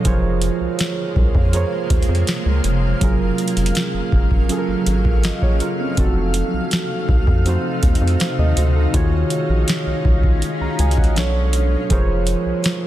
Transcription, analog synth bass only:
0.05 0.50 F1 loud
0.61 0.68 C2 soft
1.16 1.31 C2 medium
1.35 1.65 F2 loud
1.90 2.05 D#2 medium
2.09 2.24 F2 loud
2.46 2.61 C#2 medium
2.64 2.94 F1 loud
3.01 3.31 F#1 loud
3.57 3.72 F1 medium
3.94 4.01 F#1 medium
4.12 4.42 F#1 medium
4.68 4.76 G#1 soft
4.87 5.32 G#1 medium
5.98 6.42 F1 loud
6.53 6.61 C2 soft
7.09 7.24 C2 loud
7.27 7.57 F2 loud
7.83 7.98 D#2 medium
8.01 8.16 F2 loud
8.39 8.53 D#2 loud
8.57 8.87 D2 loud
8.94 9.24 D#2 loud
9.49 9.64 A#1 medium
9.87 9.94 C2 medium
10.05 10.35 C2 medium
10.61 10.68 C#2 soft
10.79 11.09 C#2 medium
11.16 11.76 B1 loud
11.90 12.35 F1 loud
12.46 12.53 C2 soft

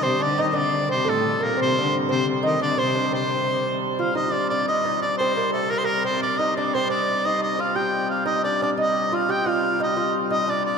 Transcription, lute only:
0.03 0.21 C4 medium
0.20 0.38 D4 medium
0.38 0.53 D#4 medium
0.53 0.90 D4 medium
0.89 1.04 C4 medium
1.05 1.40 A3 medium
1.40 1.57 A#3 medium
1.57 1.80 C4 medium
1.78 1.95 D4 medium
2.09 2.25 C4 medium
2.43 2.61 D#4 medium
2.61 2.79 D4 medium
2.78 2.96 C4 medium
2.95 3.13 D4 medium
3.12 3.77 C4 medium
3.99 4.15 F4 medium
4.15 4.31 D#4 medium
4.33 4.49 D4 medium
4.51 4.68 D4 medium
4.68 4.84 D#4 medium
4.85 5.02 D#4 medium
5.02 5.20 D4 medium
5.20 5.36 C4 medium
5.37 5.53 A#3 medium
5.54 5.70 A3 medium
5.70 5.83 A#3 medium
5.84 6.04 A#3 medium
6.04 6.22 C4 medium
6.23 6.39 D4 medium
6.39 6.56 D#4 medium
6.57 6.73 D4 medium
6.75 6.91 C4 medium
6.90 7.25 D4 medium
7.25 7.58 D#4 medium
7.59 7.76 F4 medium
7.76 8.28 G4 medium
8.26 8.44 D#4 medium
8.44 8.60 D4 medium
8.62 8.77 D4 medium
8.77 9.09 D#4 medium
9.12 9.30 F4 medium
9.29 9.47 G4 medium
9.46 9.79 F4 medium
9.80 9.96 D#4 medium
9.96 10.13 F4 medium
10.30 10.47 D#4 medium
10.48 10.78 D4 medium

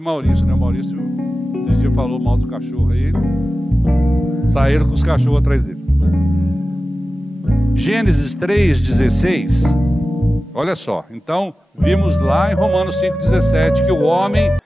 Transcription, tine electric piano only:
0.22 1.64 D3 soft
0.22 1.66 F#3 medium
0.27 1.67 G#3 medium
0.27 0.97 C#4 medium
0.98 1.17 B3 medium
1.19 1.52 C#4 medium
1.54 1.88 F#4 medium
1.67 3.09 E3 medium
1.67 3.11 G#3 soft
1.72 3.12 B3 medium
1.72 1.78 C4 medium
1.80 3.16 C#4 medium
3.13 3.86 E3 medium
3.13 3.86 G3 medium
3.13 3.85 A#3 medium
3.13 3.22 C4 medium
3.23 3.91 C#4 medium
3.84 4.57 D#3 medium
3.84 4.58 F3 medium
3.84 4.58 A#3 medium
3.84 4.59 D4 medium
4.55 5.98 D3 medium
4.55 5.99 E3 soft
4.60 6.01 A3 medium
4.60 6.02 C#4 medium
6.00 7.43 D3 medium
6.00 7.44 F#3 medium
6.05 7.45 G#3 soft
6.05 6.12 C4 soft
6.13 7.50 C#4 medium
7.44 8.87 E3 medium
7.44 8.88 G#3 soft
7.48 8.89 B3 soft
7.48 8.91 C#4 medium
8.90 9.63 E3 medium
8.90 9.64 G3 medium
8.90 9.63 A#3 medium
8.90 9.00 C4 medium
9.00 9.68 C#4 medium
9.62 10.35 D#3 medium
9.62 10.36 F3 medium
9.62 10.36 A#3 medium
9.62 10.37 D4 medium
11.78 13.21 D3 medium
11.78 13.22 F#3 soft
11.83 13.24 C#3 medium
11.83 13.23 G#3 soft
13.22 14.59 E3 soft
13.22 14.59 G#3 soft
13.27 14.59 C#3 medium
13.27 14.59 B3 soft

